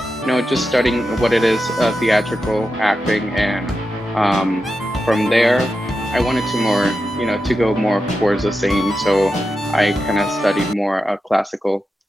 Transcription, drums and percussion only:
0.54 snare, closed hi-hat
0.86 kick
1.17 kick, closed hi-hat
1.80 snare, closed hi-hat
2.43 kick, closed hi-hat
3.06 snare, closed hi-hat
3.38 kick
3.69 kick, closed hi-hat
4.31 snare, closed hi-hat
4.95 kick, closed hi-hat
5.58 snare, closed hi-hat
5.89 kick
6.05 snare
6.20 kick, closed hi-hat
6.83 snare, closed hi-hat
7.45 kick, closed hi-hat
8.08 snare, closed hi-hat
8.39 kick
8.70 kick, closed hi-hat, tambourine
8.87 snare
9.34 snare, closed hi-hat, tambourine
9.65 tambourine
9.96 kick, closed hi-hat
10.28 tambourine
10.59 snare, closed hi-hat, tambourine

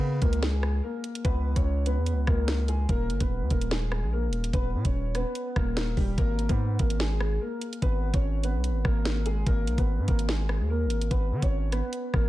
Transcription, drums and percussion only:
0.22 kick, closed hi-hat
0.33 closed hi-hat
0.43 snare
0.63 cross-stick
1.04 closed hi-hat
1.15 closed hi-hat
1.25 kick, closed hi-hat
1.56 kick, closed hi-hat
1.86 closed hi-hat
2.06 closed hi-hat
2.27 kick, cross-stick
2.48 snare, closed hi-hat
2.68 closed hi-hat
2.89 kick, closed hi-hat
3.10 closed hi-hat
3.20 kick, closed hi-hat
3.50 kick, closed hi-hat
3.61 closed hi-hat
3.71 snare
3.92 cross-stick
4.33 closed hi-hat
4.44 closed hi-hat
4.53 kick, closed hi-hat
4.85 kick, closed hi-hat
5.15 cross-stick, closed hi-hat
5.35 closed hi-hat
5.56 kick, cross-stick
5.77 snare, closed hi-hat
5.97 kick, open hi-hat
6.18 kick, closed hi-hat
6.39 closed hi-hat
6.49 kick, closed hi-hat
6.79 kick, closed hi-hat
6.90 closed hi-hat
7.00 snare
7.20 cross-stick
7.61 closed hi-hat
7.73 closed hi-hat
7.82 kick, closed hi-hat
8.14 kick, closed hi-hat
8.44 closed hi-hat
8.64 closed hi-hat
8.85 kick, cross-stick
9.05 snare, closed hi-hat
9.26 closed hi-hat
9.46 kick, closed hi-hat
9.67 closed hi-hat
9.78 kick, closed hi-hat
10.08 kick, closed hi-hat
10.19 closed hi-hat
10.29 snare
10.49 cross-stick
10.90 closed hi-hat
11.01 closed hi-hat
11.11 kick, closed hi-hat
11.42 kick, closed hi-hat
11.72 cross-stick, closed hi-hat
11.93 closed hi-hat
12.14 kick, cross-stick

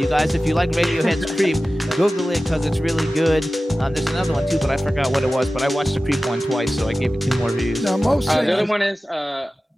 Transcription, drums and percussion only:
0.03 kick, open hi-hat
0.19 open hi-hat, cabasa
0.30 kick, open hi-hat, cabasa
0.46 cabasa
0.57 kick
0.73 open hi-hat, cabasa
0.84 clap, open hi-hat, cabasa
1.01 cabasa
1.11 kick, open hi-hat
1.27 open hi-hat, cabasa
1.38 open hi-hat, cabasa
1.54 cabasa
1.65 kick
1.81 clap, open hi-hat, cabasa
1.92 clap, open hi-hat, cabasa
2.08 cabasa
2.19 open hi-hat
2.35 open hi-hat, cabasa
2.45 kick, open hi-hat, cabasa
2.62 cabasa
2.72 kick
2.88 open hi-hat, cabasa
2.99 clap, open hi-hat, cabasa
3.16 cabasa
3.26 kick, open hi-hat
3.42 open hi-hat, cabasa
3.53 open hi-hat, cabasa
3.70 cabasa
3.80 kick
3.96 open hi-hat, cabasa
4.07 clap, open hi-hat, cabasa
4.24 cabasa
4.34 kick, open hi-hat
4.50 open hi-hat, cabasa
4.61 kick, open hi-hat, cabasa
4.78 cabasa
4.88 kick
5.04 open hi-hat, cabasa
5.15 clap, open hi-hat, cabasa
5.32 cabasa
5.42 kick, open hi-hat
5.59 open hi-hat, cabasa
5.70 open hi-hat, cabasa
5.86 cabasa
5.97 kick
6.13 clap, open hi-hat, cabasa
6.24 clap, open hi-hat, cabasa
6.40 cabasa
6.51 open hi-hat
6.67 open hi-hat, cabasa
6.78 kick, open hi-hat, cabasa
6.94 cabasa
7.05 kick
7.21 open hi-hat, cabasa
7.32 clap, open hi-hat, cabasa
7.48 cabasa
7.59 kick, open hi-hat
7.75 open hi-hat, cabasa
7.87 open hi-hat, cabasa
8.03 cabasa
8.13 kick
8.29 open hi-hat, cabasa

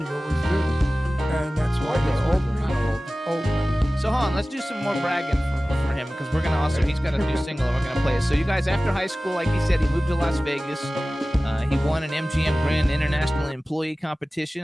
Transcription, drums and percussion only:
0.06 closed hi-hat
0.30 closed hi-hat
0.43 closed hi-hat
0.68 closed hi-hat
0.80 kick, snare, closed hi-hat
1.05 closed hi-hat
1.19 closed hi-hat
1.44 closed hi-hat
1.56 closed hi-hat
1.82 closed hi-hat
1.95 closed hi-hat
2.20 closed hi-hat
2.33 kick, snare, closed hi-hat
2.57 closed hi-hat
2.69 open hi-hat
2.95 closed hi-hat
3.08 closed hi-hat
3.31 closed hi-hat
3.44 closed hi-hat
3.82 kick, snare, closed hi-hat
4.06 closed hi-hat
4.21 snare, closed hi-hat
4.44 closed hi-hat
4.57 closed hi-hat
4.82 closed hi-hat
4.95 closed hi-hat
5.33 kick, snare, closed hi-hat
5.56 closed hi-hat
5.69 open hi-hat
6.07 closed hi-hat
6.32 closed hi-hat
6.44 closed hi-hat
6.70 closed hi-hat
6.82 kick, snare, closed hi-hat
7.07 closed hi-hat
7.21 closed hi-hat
7.57 closed hi-hat
7.82 closed hi-hat
7.96 closed hi-hat
8.19 closed hi-hat
8.33 kick, snare, closed hi-hat
8.57 closed hi-hat
8.69 open hi-hat
8.95 closed hi-hat
9.08 closed hi-hat
9.32 closed hi-hat
9.44 closed hi-hat
9.70 kick
9.82 kick, snare, closed hi-hat
10.07 closed hi-hat
10.21 snare, closed hi-hat
10.58 closed hi-hat
10.83 closed hi-hat
10.97 closed hi-hat
11.20 snare, closed hi-hat
11.34 kick, snare, closed hi-hat
11.58 closed hi-hat
11.71 open hi-hat
12.09 closed hi-hat
12.33 closed hi-hat
12.46 closed hi-hat
12.84 kick, snare, closed hi-hat
13.08 closed hi-hat
13.21 closed hi-hat
13.45 closed hi-hat

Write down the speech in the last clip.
He always did, and that's why older, he's with older, me. not old. old men. So hold on, let's do some more bragging for for him because we're gonna also he's got a new single and we're gonna play it. So you guys, after high school, like he said, he moved to Las Vegas. Uh, he won an MGM Grand International Employee Competition.